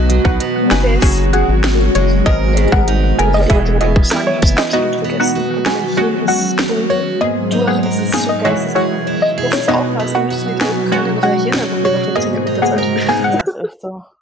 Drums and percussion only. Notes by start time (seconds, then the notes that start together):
0.10 closed hi-hat
0.25 kick
0.40 closed hi-hat
0.71 finger snap, snare, closed hi-hat
1.02 kick, closed hi-hat
1.33 closed hi-hat
1.64 finger snap, snare, closed hi-hat
1.95 closed hi-hat
2.26 kick, closed hi-hat
2.57 closed hi-hat
2.72 kick
2.88 closed hi-hat
3.19 closed hi-hat
3.50 kick, closed hi-hat
3.81 closed hi-hat
3.96 kick
4.11 cross-stick, snare, closed hi-hat
4.42 kick, closed hi-hat
4.58 finger snap, snare
5.66 finger snap, snare
6.59 finger snap, snare
8.13 finger snap, snare
9.53 finger snap, snare
10.61 finger snap, snare
11.53 finger snap, snare